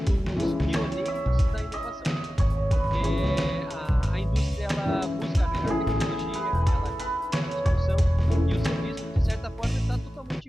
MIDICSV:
0, 0, Header, 1, 5, 480
1, 0, Start_track
1, 0, Tempo, 659341
1, 52, Time_signature, 4, 2, 24, 8
1, 7584, End_track
2, 0, Start_track
2, 0, Title_t, "Hammered dulcimer"
2, 0, Program_c, 0, 15
2, 550, Note_on_c, 0, 73, 90
2, 786, Note_on_c, 0, 76, 110
2, 1265, Note_on_c, 0, 75, 109
2, 1309, Note_off_c, 0, 76, 0
2, 1739, Note_off_c, 0, 73, 0
2, 1742, Note_on_c, 0, 73, 89
2, 1978, Note_on_c, 0, 71, 84
2, 2215, Note_off_c, 0, 73, 0
2, 2217, Note_on_c, 0, 73, 80
2, 2996, Note_off_c, 0, 75, 0
2, 3910, Note_on_c, 0, 64, 82
2, 3967, Note_off_c, 0, 71, 0
2, 4073, Note_off_c, 0, 73, 0
2, 4150, Note_on_c, 0, 68, 96
2, 4626, Note_on_c, 0, 71, 96
2, 4811, Note_off_c, 0, 71, 0
2, 4814, Note_on_c, 0, 71, 77
2, 4856, Note_on_c, 0, 69, 100
2, 4900, Note_off_c, 0, 68, 0
2, 5092, Note_off_c, 0, 71, 0
2, 5095, Note_on_c, 0, 71, 100
2, 5160, Note_off_c, 0, 71, 0
2, 5333, Note_on_c, 0, 73, 100
2, 5570, Note_off_c, 0, 73, 0
2, 5573, Note_on_c, 0, 73, 102
2, 6445, Note_off_c, 0, 64, 0
2, 6988, Note_off_c, 0, 69, 0
2, 7428, Note_off_c, 0, 73, 0
2, 7584, End_track
3, 0, Start_track
3, 0, Title_t, "Felt piano"
3, 0, Program_c, 1, 0
3, 266, Note_on_c, 1, 52, 96
3, 282, Note_on_c, 1, 56, 88
3, 297, Note_on_c, 1, 61, 83
3, 313, Note_on_c, 1, 64, 99
3, 2174, Note_off_c, 1, 52, 0
3, 2182, Note_off_c, 1, 56, 0
3, 2187, Note_on_c, 1, 52, 79
3, 2190, Note_off_c, 1, 61, 0
3, 2197, Note_off_c, 1, 64, 0
3, 2204, Note_on_c, 1, 56, 74
3, 2219, Note_on_c, 1, 61, 74
3, 2237, Note_on_c, 1, 64, 85
3, 3503, Note_off_c, 1, 52, 0
3, 3512, Note_off_c, 1, 56, 0
3, 3519, Note_off_c, 1, 61, 0
3, 3528, Note_off_c, 1, 64, 0
3, 3534, Note_on_c, 1, 52, 83
3, 3544, Note_on_c, 1, 56, 70
3, 3551, Note_on_c, 1, 61, 71
3, 3558, Note_on_c, 1, 64, 89
3, 3872, Note_off_c, 1, 52, 0
3, 3877, Note_off_c, 1, 56, 0
3, 3880, Note_off_c, 1, 61, 0
3, 3884, Note_off_c, 1, 64, 0
3, 4104, Note_on_c, 1, 52, 96
3, 4121, Note_on_c, 1, 57, 88
3, 4135, Note_on_c, 1, 61, 85
3, 4151, Note_on_c, 1, 64, 107
3, 6013, Note_off_c, 1, 52, 0
3, 6021, Note_off_c, 1, 57, 0
3, 6026, Note_on_c, 1, 52, 81
3, 6029, Note_off_c, 1, 61, 0
3, 6037, Note_off_c, 1, 64, 0
3, 6043, Note_on_c, 1, 57, 74
3, 6058, Note_on_c, 1, 61, 75
3, 6076, Note_on_c, 1, 64, 91
3, 7239, Note_off_c, 1, 52, 0
3, 7247, Note_off_c, 1, 57, 0
3, 7255, Note_off_c, 1, 61, 0
3, 7264, Note_off_c, 1, 64, 0
3, 7584, End_track
4, 0, Start_track
4, 0, Title_t, "Fingered electric bass"
4, 0, Program_c, 2, 33
4, 435, Note_on_c, 2, 37, 85
4, 523, Note_off_c, 2, 37, 0
4, 916, Note_on_c, 2, 35, 82
4, 1003, Note_off_c, 2, 35, 0
4, 1735, Note_on_c, 2, 32, 84
4, 2324, Note_off_c, 2, 32, 0
4, 2351, Note_on_c, 2, 37, 88
4, 2440, Note_off_c, 2, 37, 0
4, 2832, Note_on_c, 2, 35, 79
4, 2921, Note_off_c, 2, 35, 0
4, 2933, Note_on_c, 2, 32, 89
4, 3171, Note_off_c, 2, 32, 0
4, 3171, Note_on_c, 2, 37, 95
4, 3291, Note_off_c, 2, 37, 0
4, 4270, Note_on_c, 2, 33, 87
4, 4360, Note_off_c, 2, 33, 0
4, 4752, Note_on_c, 2, 28, 82
4, 4841, Note_off_c, 2, 28, 0
4, 5578, Note_on_c, 2, 28, 88
4, 6165, Note_off_c, 2, 28, 0
4, 6192, Note_on_c, 2, 33, 87
4, 6281, Note_off_c, 2, 33, 0
4, 6674, Note_on_c, 2, 28, 82
4, 6762, Note_off_c, 2, 28, 0
4, 7015, Note_on_c, 2, 33, 98
4, 7253, Note_off_c, 2, 33, 0
4, 7584, End_track
5, 0, Start_track
5, 0, Title_t, "Drums"
5, 48, Note_on_c, 9, 42, 87
5, 52, Note_on_c, 9, 36, 105
5, 121, Note_off_c, 9, 42, 0
5, 124, Note_off_c, 9, 36, 0
5, 192, Note_on_c, 9, 38, 52
5, 265, Note_off_c, 9, 38, 0
5, 290, Note_on_c, 9, 42, 62
5, 363, Note_off_c, 9, 42, 0
5, 436, Note_on_c, 9, 38, 53
5, 509, Note_off_c, 9, 38, 0
5, 531, Note_on_c, 9, 42, 84
5, 538, Note_on_c, 9, 38, 112
5, 604, Note_off_c, 9, 42, 0
5, 611, Note_off_c, 9, 38, 0
5, 669, Note_on_c, 9, 42, 41
5, 742, Note_off_c, 9, 42, 0
5, 769, Note_on_c, 9, 42, 65
5, 841, Note_off_c, 9, 42, 0
5, 1012, Note_on_c, 9, 36, 101
5, 1012, Note_on_c, 9, 42, 85
5, 1085, Note_off_c, 9, 36, 0
5, 1085, Note_off_c, 9, 42, 0
5, 1148, Note_on_c, 9, 42, 45
5, 1221, Note_off_c, 9, 42, 0
5, 1253, Note_on_c, 9, 42, 65
5, 1326, Note_off_c, 9, 42, 0
5, 1492, Note_on_c, 9, 42, 86
5, 1499, Note_on_c, 9, 38, 110
5, 1564, Note_off_c, 9, 42, 0
5, 1572, Note_off_c, 9, 38, 0
5, 1631, Note_on_c, 9, 42, 39
5, 1704, Note_off_c, 9, 42, 0
5, 1733, Note_on_c, 9, 36, 88
5, 1734, Note_on_c, 9, 42, 59
5, 1805, Note_off_c, 9, 36, 0
5, 1807, Note_off_c, 9, 42, 0
5, 1972, Note_on_c, 9, 36, 106
5, 1974, Note_on_c, 9, 42, 84
5, 2045, Note_off_c, 9, 36, 0
5, 2047, Note_off_c, 9, 42, 0
5, 2118, Note_on_c, 9, 38, 36
5, 2191, Note_off_c, 9, 38, 0
5, 2213, Note_on_c, 9, 42, 67
5, 2286, Note_off_c, 9, 42, 0
5, 2360, Note_on_c, 9, 38, 42
5, 2432, Note_off_c, 9, 38, 0
5, 2455, Note_on_c, 9, 42, 81
5, 2462, Note_on_c, 9, 38, 114
5, 2528, Note_off_c, 9, 42, 0
5, 2535, Note_off_c, 9, 38, 0
5, 2697, Note_on_c, 9, 42, 62
5, 2770, Note_off_c, 9, 42, 0
5, 2830, Note_on_c, 9, 36, 93
5, 2903, Note_off_c, 9, 36, 0
5, 2934, Note_on_c, 9, 42, 81
5, 3006, Note_off_c, 9, 42, 0
5, 3174, Note_on_c, 9, 46, 75
5, 3247, Note_off_c, 9, 46, 0
5, 3416, Note_on_c, 9, 42, 81
5, 3424, Note_on_c, 9, 38, 107
5, 3489, Note_off_c, 9, 42, 0
5, 3496, Note_off_c, 9, 38, 0
5, 3657, Note_on_c, 9, 42, 63
5, 3730, Note_off_c, 9, 42, 0
5, 3798, Note_on_c, 9, 38, 51
5, 3871, Note_off_c, 9, 38, 0
5, 3893, Note_on_c, 9, 36, 116
5, 3894, Note_on_c, 9, 42, 89
5, 3966, Note_off_c, 9, 36, 0
5, 3967, Note_off_c, 9, 42, 0
5, 4039, Note_on_c, 9, 38, 51
5, 4111, Note_off_c, 9, 38, 0
5, 4131, Note_on_c, 9, 42, 60
5, 4204, Note_off_c, 9, 42, 0
5, 4275, Note_on_c, 9, 38, 52
5, 4348, Note_off_c, 9, 38, 0
5, 4371, Note_on_c, 9, 42, 82
5, 4378, Note_on_c, 9, 38, 105
5, 4443, Note_off_c, 9, 42, 0
5, 4451, Note_off_c, 9, 38, 0
5, 4508, Note_on_c, 9, 42, 44
5, 4580, Note_off_c, 9, 42, 0
5, 4613, Note_on_c, 9, 42, 68
5, 4686, Note_off_c, 9, 42, 0
5, 4853, Note_on_c, 9, 36, 106
5, 4854, Note_on_c, 9, 42, 84
5, 4926, Note_off_c, 9, 36, 0
5, 4927, Note_off_c, 9, 42, 0
5, 4991, Note_on_c, 9, 42, 44
5, 5063, Note_off_c, 9, 42, 0
5, 5093, Note_on_c, 9, 42, 68
5, 5165, Note_off_c, 9, 42, 0
5, 5331, Note_on_c, 9, 42, 89
5, 5339, Note_on_c, 9, 38, 113
5, 5404, Note_off_c, 9, 42, 0
5, 5411, Note_off_c, 9, 38, 0
5, 5470, Note_on_c, 9, 42, 41
5, 5543, Note_off_c, 9, 42, 0
5, 5573, Note_on_c, 9, 36, 92
5, 5575, Note_on_c, 9, 42, 65
5, 5646, Note_off_c, 9, 36, 0
5, 5647, Note_off_c, 9, 42, 0
5, 5812, Note_on_c, 9, 42, 84
5, 5813, Note_on_c, 9, 36, 105
5, 5885, Note_off_c, 9, 42, 0
5, 5886, Note_off_c, 9, 36, 0
5, 5959, Note_on_c, 9, 38, 36
5, 6032, Note_off_c, 9, 38, 0
5, 6054, Note_on_c, 9, 42, 64
5, 6126, Note_off_c, 9, 42, 0
5, 6198, Note_on_c, 9, 38, 45
5, 6270, Note_off_c, 9, 38, 0
5, 6294, Note_on_c, 9, 42, 86
5, 6301, Note_on_c, 9, 38, 114
5, 6367, Note_off_c, 9, 42, 0
5, 6374, Note_off_c, 9, 38, 0
5, 6533, Note_on_c, 9, 42, 70
5, 6606, Note_off_c, 9, 42, 0
5, 6669, Note_on_c, 9, 36, 90
5, 6741, Note_off_c, 9, 36, 0
5, 6770, Note_on_c, 9, 42, 83
5, 6843, Note_off_c, 9, 42, 0
5, 7012, Note_on_c, 9, 46, 75
5, 7085, Note_off_c, 9, 46, 0
5, 7500, Note_on_c, 9, 38, 56
5, 7572, Note_off_c, 9, 38, 0
5, 7584, End_track
0, 0, End_of_file